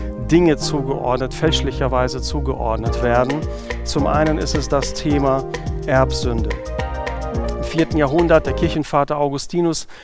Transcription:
Already playing: G#3 D#4 G4 C5
0.21 G#1
0.49 F1
0.61 D#1 D#3 D#4 F4 G4
1.05 F1
1.43 C2 C3 C4 D#4
1.48 A#4
1.74 A#1
2.17 A#1
2.30 C2
2.58 A#1
2.84 A#1 A#3 F4 G#4, kick, shaker
2.89 D5
3.02 shaker
3.15 shaker
3.30 finger snap, cross-stick, shaker
3.42 kick, shaker
3.58 shaker
3.70 A#1, finger snap, cross-stick, shaker
3.86 shaker
3.96 G#1 G#3 D#4 G4, kick, shaker
4.01 C5
4.14 kick, shaker
4.26 A#1, finger snap, cross-stick, shaker
4.41 shaker
4.54 finger snap, kick, cross-stick, shaker
4.70 G#1, shaker
4.82 finger snap, cross-stick, shaker
4.97 F1, shaker
5.09 D#1 D#3 D#4 F4 G4, kick, shaker
5.26 shaker
5.39 shaker
5.54 F1, finger snap, cross-stick, shaker
5.66 kick, shaker
5.82 shaker
5.92 C2 C3 C4 D#4, shaker
5.97 A#4
6.10 shaker
6.23 A#1, kick, shaker
6.38 kick, shaker
6.50 C5, finger snap, cross-stick, shaker
6.66 A#1 D#5, shaker
6.78 C2 F5 G5 A#5, finger snap, kick, cross-stick, shaker
6.94 D5 G5 A#5, shaker
7.07 A#1 C5 F5, finger snap, cross-stick, shaker
7.22 A#4 D#5, shaker
7.32 A#1 A#3 F4 G#4, kick, shaker
7.37 C#5
7.44 D5
7.50 shaker
7.63 shaker
7.78 finger snap, cross-stick, shaker
7.91 kick, shaker
8.07 shaker
8.19 A#1, finger snap, cross-stick, shaker
8.34 shaker
8.44 G#1 G#3 D#4 G4, kick, shaker
8.49 C5
8.62 kick, shaker

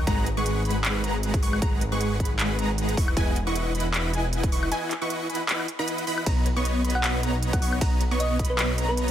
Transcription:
0.07 G#1 G#3 G#4 B4 F#5 A#5, kick, closed hi-hat
0.26 closed hi-hat
0.37 G#3 G#4 B4 F#5 C#6
0.46 closed hi-hat
0.65 G#3 G#4 B4 F#5 B5, closed hi-hat
0.71 closed hi-hat
0.85 clap, closed hi-hat
1.04 G#3 G#4 B4 F#5 A#5, closed hi-hat
1.23 closed hi-hat
1.34 kick, closed hi-hat
1.43 G#3 G#4 B4 F#5 C#6, open hi-hat
1.53 high woodblock
1.62 G#3 G#4 A#5, kick, closed hi-hat
1.81 closed hi-hat
1.92 G#3 G#4 B4 F#5 C#6
2.01 closed hi-hat
2.20 G#3 G#4 B5, kick, closed hi-hat
2.25 closed hi-hat
2.39 clap, closed hi-hat
2.59 G#3 G#4 B4 F#5 A#5, closed hi-hat
2.78 closed hi-hat
2.89 closed hi-hat
2.97 E1 E4 B4 F#5 C#6, kick, open hi-hat
3.08 high woodblock
3.17 E4 B4 D#5 F#5 G#5, kick, closed hi-hat
3.36 closed hi-hat
3.47 E4 B4 D#5 F#5 C#6
3.55 closed hi-hat
3.75 E4 B4 D#5 F#5 B5, closed hi-hat
3.80 closed hi-hat
3.94 clap, closed hi-hat
4.13 E4 B4 D#5 F#5 G#5, closed hi-hat
4.33 closed hi-hat
4.43 kick, closed hi-hat
4.52 E4 B4 D#5 F#5 C#6, open hi-hat
4.63 high woodblock
4.72 E4 B4 D#5 F#5 G#5, closed hi-hat
4.91 clap, closed hi-hat
5.02 E4 B4 D#5 F#5 C#6
5.10 closed hi-hat
5.30 E4 B4 D#5 F#5 B5, closed hi-hat
5.35 closed hi-hat
5.49 clap, closed hi-hat
5.60 high woodblock
5.68 closed hi-hat
5.79 E4 B4 D#5 F#5 B5
5.88 closed hi-hat
5.98 closed hi-hat
6.07 E4 B4 D#5 F#5 B5, open hi-hat
6.18 high woodblock
6.26 B1 B3 B4 C#5 D#5 A#5, kick, closed hi-hat, ride
6.46 closed hi-hat
6.56 B3 B4 C#5 D#5 C#6
6.65 closed hi-hat
6.85 B3 B4 C#5 D#5 B5, closed hi-hat
6.90 closed hi-hat
6.95 F#5
7.04 F#5, clap, closed hi-hat, ride
7.23 B3 B4 C#5 D#5 A#5, closed hi-hat
7.43 closed hi-hat
7.53 F#5, kick, closed hi-hat
7.62 B3 B4 C#5 D#5 C#6, open hi-hat
7.73 high woodblock
7.81 A#5, kick, closed hi-hat, ride
8.01 closed hi-hat
8.11 B3 B4 C#5 D#5 C#6
8.20 D#5, closed hi-hat
8.39 B3 B4 C#5 D#5 B5, kick, closed hi-hat
8.45 closed hi-hat
8.50 B4
8.59 B4, clap, closed hi-hat, ride
8.78 B3 B4 C#5 D#5 A#5, closed hi-hat
8.89 B4
8.97 closed hi-hat

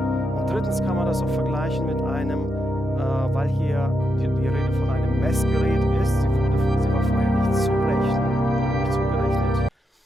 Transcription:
Already playing: C2 G2 C4 A#4 D#5
3.80 A#3 G4
4.22 G4
7.75 D5

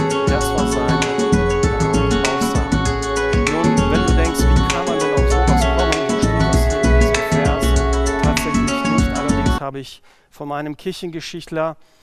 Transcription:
Already playing: C#4 E4 F#4 G#4 B4 C#5
0.10 C#4, shaker
0.27 A1 F#4, kick, open hi-hat, muted conga, shaker
0.41 F#4, open hi-hat, shaker
0.58 E4, open hi-hat, high conga, low conga, shaker
0.71 A4, shaker
0.88 F#4, low conga, shaker
1.02 G#4, finger snap, open hi-hat, shaker
1.18 F#4, open hi-hat, muted conga, shaker
1.32 E1 B4, low conga, shaker
1.50 C#5, shaker
1.63 A1 A4, kick, open hi-hat, shaker
1.80 G#4, open hi-hat, low conga, shaker
1.93 A1 C#4, low conga, shaker
2.11 E1 F#4, open hi-hat, muted conga, shaker
2.25 F#4, finger snap, open hi-hat, shaker
2.41 E4, open hi-hat, muted conga, high conga
2.55 A4, kick, shaker
2.72 A1 F#4, open hi-hat, muted conga, low conga, shaker
2.85 G#4, kick, open hi-hat, shaker
3.02 F#4, open hi-hat, shaker
3.16 B4, shaker
3.33 C#5, finger snap, kick, high conga, shaker
3.47 A4, finger snap, open hi-hat, shaker
3.64 G#4, open hi-hat, high conga, low conga, shaker
3.77 E1 C#4, shaker
3.94 F#4, high conga, low conga, shaker
4.08 B1 F#4, kick, open hi-hat, shaker
4.25 E4, open hi-hat, shaker
4.39 B1 A4, high conga, low conga, shaker
4.56 A1 F#4, kick, open hi-hat, muted conga, low conga, shaker
4.70 G#4 C#5, finger snap, open hi-hat, shaker
4.87 F#4, open hi-hat, muted conga
5.00 B4, shaker
5.17 B1 C#5, kick, open hi-hat, muted conga, shaker
5.30 A4 F#5, open hi-hat, shaker
5.48 G#4, open hi-hat, high conga, low conga, shaker
5.61 C#4 E5, shaker
5.79 F#4, shaker
5.92 F#4, finger snap, open hi-hat, shaker
6.09 E4, open hi-hat, muted conga, shaker
6.22 A1 A4 D#5, low conga, shaker
6.36 E5, low conga, shaker
6.40 F#4
6.53 B1 G#4, kick, open hi-hat, shaker
6.70 F#4, open hi-hat, shaker
6.83 B1 B4, high conga, low conga, shaker
7.01 A1 C#5, open hi-hat, muted conga, shaker
7.15 A4, finger snap, open hi-hat, shaker
7.31 G#4, open hi-hat, muted conga, high conga, low conga, shaker
7.45 C#4, kick, shaker
7.62 B1 F#4, open hi-hat, muted conga, shaker
7.76 F#4, kick, open hi-hat, shaker
7.93 E4, open hi-hat, shaker
8.06 F#1 A4, shaker
8.24 F#4, finger snap, kick, open hi-hat, high conga, low conga, shaker
8.37 C#5, finger snap, open hi-hat, shaker
8.54 F#1 E5, open hi-hat, high conga, shaker
8.68 C#4, shaker
8.85 C#5, high conga, low conga, shaker
8.98 F#1 A3 F#4, kick, open hi-hat, shaker
9.15 E4, open hi-hat, shaker
9.29 F#1 A4, high conga, low conga, shaker
9.46 E1 F#4, kick, open hi-hat, muted conga, shaker

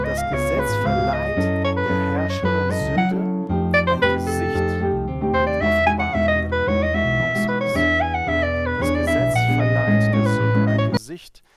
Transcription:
Already playing: C#2 G#2 B3 F4 G#4
0.04 D#5
0.18 F5
0.31 C#2 C#3 B3 F4 G#4 C#5
0.56 B3 F4 G#4 B4
0.68 G#1
0.83 C#2 G#2 F5
0.97 B3 F4 G#4
1.13 D#5
1.36 F#2 F#3 C#4 E4 A4
1.64 C#5
1.77 B4
1.89 F#2 C#3 C#4 E4 A4
2.17 D#5
2.30 C#5
2.43 F#2 F#3 C#4 E4 A4 B4
2.69 C#4 E4 A4 D#5
2.80 C#2
2.95 C#3 F#3 F#5
3.10 C#4 E4 A4
3.49 F2 F3 A3 D#4 G4
3.74 D5
3.87 C5
4.01 F2 C3 A3 D#4 G4 B4
4.27 A4
4.54 F2 F3 A3 D#4 G4
4.79 A3 D#4 G4
4.92 C2
5.07 D2 C3
5.21 A3 D#4 G4
5.33 D#2 C5
5.47 D5
5.60 E2 E3 G#3 D#4 F#4 E5
5.86 G#3 D#4 F#4 G#5
5.99 F#5
6.14 E2 B2 G#3 D#4 F#4 E5
6.28 D#5
6.52 B4
6.66 E2 E3 G#3 D#4 F#4 C#5
6.83 D#5
6.93 G#3 D#4 F#4 E5
7.04 B1
7.20 B2 E3
7.34 G#3 D#4 F#4
7.49 B4
7.61 C#5
7.74 E2 E3 B3 D4 G#4 E5
8.01 G#5
8.14 F#5
8.26 E2 B2 B3 D4 G#4 E5
8.43 D5
8.66 B4
8.80 E2 E3 B3 D4 G#4 C#5
8.95 D5
9.06 B3 D4 G#4 E5
9.18 B1
9.33 A#1 F#5
9.48 B3 D4 G#4
9.60 D#5
9.86 A1 A2 G#3 C#4 E4
10.12 G#3 C#4 E4 C#5
10.26 B4
10.39 A1 E3
10.54 G#3 C#4 E4
10.67 D#5
10.79 C#5
10.92 A1 A2 G#3 C#4 E4 B4

